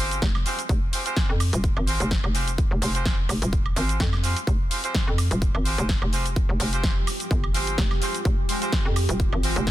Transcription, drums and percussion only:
0.11 closed hi-hat, shaker
0.22 kick, snare, closed hi-hat, shaker
0.35 snare, high woodblock
0.46 open hi-hat, shaker
0.59 closed hi-hat, shaker
0.69 kick, closed hi-hat, shaker
0.93 open hi-hat, shaker
1.06 closed hi-hat, shaker
1.17 kick, snare, closed hi-hat, shaker
1.40 open hi-hat, high woodblock, shaker
1.53 closed hi-hat, shaker
1.64 kick, closed hi-hat, shaker
1.77 high woodblock
1.87 open hi-hat, shaker
2.00 closed hi-hat, shaker
2.11 kick, snare, closed hi-hat, shaker
2.24 high woodblock
2.35 open hi-hat, shaker
2.48 closed hi-hat, shaker
2.58 kick, closed hi-hat, shaker
2.82 open hi-hat, shaker
2.95 closed hi-hat, shaker
3.06 kick, snare, closed hi-hat, shaker
3.29 open hi-hat, high woodblock, shaker
3.42 closed hi-hat, shaker
3.53 kick, closed hi-hat, shaker
3.66 high woodblock
3.76 open hi-hat, shaker
3.89 closed hi-hat, shaker
4.00 kick, snare, closed hi-hat, shaker
4.13 snare, high woodblock
4.24 open hi-hat, shaker
4.37 closed hi-hat, shaker
4.47 kick, closed hi-hat, shaker
4.71 open hi-hat, shaker
4.84 closed hi-hat, shaker
4.95 kick, snare, closed hi-hat, shaker
5.18 open hi-hat, high woodblock, shaker
5.31 closed hi-hat, shaker
5.42 kick, closed hi-hat, shaker
5.55 high woodblock
5.65 open hi-hat, shaker
5.78 closed hi-hat, shaker
5.89 kick, snare, closed hi-hat, shaker
6.02 high woodblock
6.13 open hi-hat, shaker
6.26 closed hi-hat, shaker
6.36 kick, closed hi-hat, shaker
6.60 open hi-hat, shaker
6.73 closed hi-hat, shaker
6.84 kick, snare, closed hi-hat, shaker
7.07 open hi-hat, high woodblock, shaker
7.20 closed hi-hat, shaker
7.31 kick, closed hi-hat, shaker
7.44 high woodblock
7.54 open hi-hat, shaker
7.67 closed hi-hat, shaker
7.78 kick, snare, closed hi-hat, shaker
7.91 snare, high woodblock
8.02 open hi-hat, shaker
8.14 closed hi-hat, shaker
8.25 kick, closed hi-hat, shaker
8.49 open hi-hat, shaker
8.62 closed hi-hat, shaker
8.73 kick, snare, closed hi-hat, shaker
8.96 open hi-hat, high woodblock, shaker
9.09 closed hi-hat, shaker
9.20 kick, closed hi-hat, shaker
9.33 high woodblock
9.43 open hi-hat, shaker
9.56 closed hi-hat, shaker
9.67 kick, snare, closed hi-hat

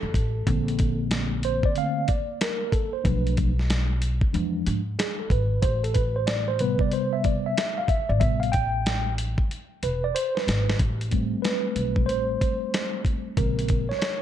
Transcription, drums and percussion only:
0.14 kick, closed hi-hat
0.47 kick, closed hi-hat
0.68 closed hi-hat
0.79 kick, closed hi-hat
1.11 snare, closed hi-hat
1.43 closed hi-hat
1.63 kick
1.76 closed hi-hat
2.08 kick, closed hi-hat
2.41 snare, closed hi-hat
2.72 kick, closed hi-hat
3.05 kick, closed hi-hat
3.27 closed hi-hat
3.37 kick, closed hi-hat
3.59 snare
3.70 snare, closed hi-hat
4.02 closed hi-hat
4.21 kick
4.34 closed hi-hat
4.66 closed hi-hat
4.99 snare, closed hi-hat
5.30 kick, closed hi-hat
5.63 kick, closed hi-hat
5.84 closed hi-hat
5.95 kick, closed hi-hat
6.27 snare, closed hi-hat
6.59 closed hi-hat
6.79 kick
6.91 closed hi-hat
7.24 kick, closed hi-hat
7.58 snare, closed hi-hat
7.88 kick, closed hi-hat
8.21 kick, closed hi-hat
8.43 closed hi-hat
8.53 kick, closed hi-hat
8.86 snare, closed hi-hat
9.18 closed hi-hat
9.38 kick
9.51 closed hi-hat
9.83 closed hi-hat
10.16 closed hi-hat
10.37 snare
10.48 snare, closed hi-hat
10.70 snare
10.79 kick, closed hi-hat
11.01 closed hi-hat
11.11 kick, closed hi-hat
11.45 snare, closed hi-hat
11.76 closed hi-hat
11.96 kick
12.09 closed hi-hat
12.41 kick, closed hi-hat
12.74 snare, closed hi-hat
13.05 kick, closed hi-hat
13.37 kick, closed hi-hat
13.59 closed hi-hat
13.68 kick, closed hi-hat
13.92 snare
14.02 snare, closed hi-hat

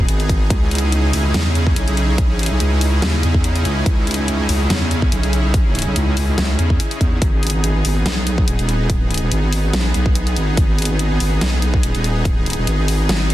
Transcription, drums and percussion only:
0.09 closed hi-hat
0.20 closed hi-hat
0.29 kick, closed hi-hat
0.50 kick, closed hi-hat
0.71 closed hi-hat
0.75 closed hi-hat
0.78 closed hi-hat
0.92 closed hi-hat
1.13 open hi-hat
1.34 snare, closed hi-hat
1.55 closed hi-hat
1.67 kick
1.76 closed hi-hat
1.88 closed hi-hat
1.97 closed hi-hat
2.18 kick, closed hi-hat
2.39 closed hi-hat
2.43 closed hi-hat
2.46 closed hi-hat
2.60 closed hi-hat
2.81 open hi-hat
3.02 snare, closed hi-hat
3.23 closed hi-hat
3.34 kick
3.44 closed hi-hat
3.56 closed hi-hat
3.65 closed hi-hat
3.86 kick, closed hi-hat
4.07 closed hi-hat
4.11 closed hi-hat
4.14 closed hi-hat
4.28 closed hi-hat
4.49 open hi-hat
4.70 snare, closed hi-hat
4.91 closed hi-hat
5.02 kick
5.12 closed hi-hat
5.23 closed hi-hat
5.33 closed hi-hat
5.54 kick, closed hi-hat
5.75 closed hi-hat
5.79 closed hi-hat
5.82 closed hi-hat
5.96 closed hi-hat
6.17 open hi-hat
6.38 snare, closed hi-hat
6.59 closed hi-hat
6.70 kick
6.80 closed hi-hat
6.91 closed hi-hat
7.01 kick, closed hi-hat
7.22 kick, closed hi-hat
7.43 closed hi-hat
7.47 closed hi-hat
7.50 closed hi-hat
7.64 closed hi-hat
7.85 open hi-hat
8.06 snare, closed hi-hat
8.27 closed hi-hat
8.38 kick
8.48 closed hi-hat
8.59 closed hi-hat
8.69 closed hi-hat
8.90 kick, closed hi-hat
9.11 closed hi-hat
9.14 closed hi-hat
9.18 closed hi-hat
9.32 closed hi-hat
9.53 open hi-hat
9.73 snare, closed hi-hat
9.94 closed hi-hat
10.06 kick
10.15 closed hi-hat
10.27 closed hi-hat
10.36 closed hi-hat
10.57 kick, closed hi-hat
10.78 closed hi-hat
10.82 closed hi-hat
10.85 closed hi-hat
10.99 closed hi-hat
11.20 open hi-hat
11.41 snare, closed hi-hat
11.62 closed hi-hat
11.74 kick
11.83 closed hi-hat
11.95 closed hi-hat
12.04 closed hi-hat
12.25 kick, closed hi-hat
12.46 closed hi-hat
12.50 closed hi-hat
12.53 closed hi-hat
12.67 closed hi-hat
12.88 open hi-hat
13.09 snare, closed hi-hat
13.30 closed hi-hat

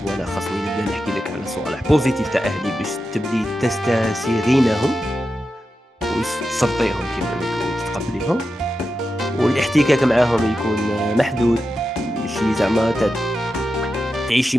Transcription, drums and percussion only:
0.07 high bongo, short guiro, claves, maracas
0.26 short guiro, maracas
0.46 high bongo, long guiro, maracas
0.66 claves, maracas
0.86 high bongo, low bongo, short guiro, maracas
1.06 short guiro, maracas
1.25 high bongo, long guiro, claves, maracas
1.45 high bongo, maracas
1.65 high bongo, short guiro, maracas
1.84 short guiro, claves, maracas
2.05 high bongo, long guiro, maracas
2.25 high bongo, maracas
2.44 high bongo, low bongo, short guiro, claves, maracas
2.64 high bongo, short guiro, maracas
2.84 high bongo, long guiro, maracas
3.05 maracas
3.24 high bongo, short guiro, claves, maracas
3.43 short guiro, maracas
3.63 high bongo, long guiro, maracas
3.84 claves, maracas
4.03 high bongo, low bongo, short guiro, maracas
4.23 short guiro, maracas
4.43 high bongo, long guiro, claves, maracas
4.63 high bongo, maracas
4.82 high bongo, short guiro, maracas
5.02 short guiro, claves, maracas
6.01 high bongo, long guiro, maracas
6.22 maracas
6.41 high bongo, short guiro, claves, maracas
6.61 short guiro, maracas
6.81 high bongo, long guiro, maracas
7.01 claves, maracas
7.21 high bongo, low bongo, short guiro, maracas
7.41 short guiro, maracas
7.61 high bongo, long guiro, claves, maracas
7.81 maracas
8.00 high bongo, short guiro, maracas
8.20 high bongo, short guiro, claves, maracas
8.40 high bongo, long guiro, maracas
8.60 high bongo, maracas
8.80 high bongo, low bongo, short guiro, claves, maracas
8.99 high bongo, short guiro, maracas
9.19 high bongo, long guiro, maracas
9.39 maracas
9.59 high bongo, short guiro, claves, maracas
9.78 short guiro, maracas
9.98 high bongo, long guiro, maracas
10.18 claves, maracas
10.38 high bongo, low bongo, short guiro, maracas
10.58 short guiro, maracas
10.77 high bongo, long guiro, claves, maracas
10.97 maracas
11.17 high bongo, short guiro, maracas
11.37 high bongo, short guiro, claves, maracas
11.56 high bongo, long guiro, maracas
11.76 high bongo, maracas
11.96 high bongo, low bongo, short guiro, claves, maracas
12.16 high bongo, short guiro, maracas
12.36 high bongo, long guiro, maracas
12.56 maracas
12.75 high bongo, short guiro, claves, maracas
12.95 short guiro, maracas
13.15 high bongo, long guiro, maracas
13.34 claves, maracas
13.54 high bongo, low bongo, short guiro, maracas
13.74 short guiro, maracas
13.94 high bongo, long guiro, claves, maracas
14.14 maracas

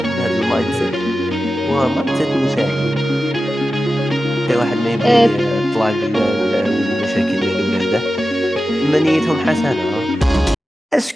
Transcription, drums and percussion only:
10.22 kick, closed hi-hat, crash, cabasa
10.34 closed hi-hat, high conga, cabasa
10.47 open hi-hat, cabasa

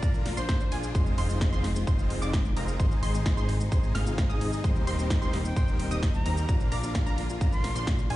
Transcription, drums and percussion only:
0.03 kick, ride, shaker
0.14 shaker
0.26 snare, open hi-hat, ride
0.37 shaker
0.49 kick, snare, ride, shaker
0.60 shaker
0.72 open hi-hat, ride
0.83 shaker
0.95 kick, ride, shaker
1.06 shaker
1.18 open hi-hat, ride
1.30 shaker
1.41 kick, snare, ride, shaker
1.53 shaker
1.64 snare, open hi-hat, ride
1.76 shaker
1.87 kick, ride, shaker
1.99 shaker
2.10 open hi-hat, ride
2.22 shaker
2.33 kick, snare, ride, shaker
2.45 shaker
2.57 open hi-hat, ride
2.68 shaker
2.80 kick, ride, shaker
2.91 shaker
3.03 open hi-hat, ride
3.14 shaker
3.26 kick, snare, ride, shaker
3.38 shaker
3.49 open hi-hat, ride
3.61 shaker
3.72 kick, ride, shaker
3.84 shaker
3.95 snare, open hi-hat, ride
4.07 shaker
4.18 kick, snare, ride, shaker
4.30 shaker
4.41 open hi-hat, ride
4.53 shaker
4.64 kick, ride, shaker
4.76 shaker
4.87 open hi-hat, ride
4.99 shaker
5.10 kick, snare, ride, shaker
5.22 shaker
5.33 snare, open hi-hat, ride
5.45 shaker
5.56 kick, ride, shaker
5.68 shaker
5.80 open hi-hat, ride
5.91 shaker
6.03 kick, snare, ride, shaker
6.14 shaker
6.26 open hi-hat, ride
6.37 shaker
6.49 kick, ride, shaker
6.60 shaker
6.72 open hi-hat, ride
6.83 shaker
6.95 kick, snare, ride, shaker
7.07 shaker
7.18 open hi-hat, ride
7.30 shaker
7.41 kick, ride, shaker
7.53 shaker
7.64 snare, open hi-hat, ride
7.76 shaker
7.87 kick, snare, ride, shaker
7.99 shaker
8.10 open hi-hat, ride

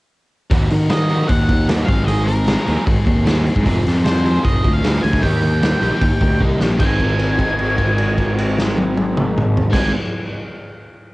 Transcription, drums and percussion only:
0.51 kick, open hi-hat
0.70 open hi-hat
0.90 snare, open hi-hat
1.09 open hi-hat
1.29 kick, open hi-hat
1.49 kick, open hi-hat
1.69 snare, open hi-hat
1.88 kick, open hi-hat
2.08 open hi-hat
2.28 open hi-hat
2.47 snare, open hi-hat
2.68 open hi-hat
2.87 kick, open hi-hat
3.07 kick, open hi-hat
3.27 snare, open hi-hat
3.46 open hi-hat
3.56 kick
3.66 kick, open hi-hat
3.86 snare, open hi-hat
4.05 snare, open hi-hat
4.26 open hi-hat
4.45 kick, open hi-hat
4.64 kick, open hi-hat
4.84 snare, open hi-hat
5.04 open hi-hat
5.13 kick, snare
5.23 kick, open hi-hat
5.42 open hi-hat
5.63 snare, open hi-hat
5.83 open hi-hat
6.01 kick, open hi-hat
6.21 kick, open hi-hat
6.41 kick
6.61 snare
6.80 kick, crash
7.00 kick, crash
7.19 crash
7.39 kick, crash
7.59 crash
7.78 kick, crash
7.98 crash
8.18 kick, crash
8.38 crash
8.58 snare
8.78 high tom
8.97 high tom
9.17 mid tom
9.38 mid tom
9.57 floor tom
9.73 kick, snare, crash

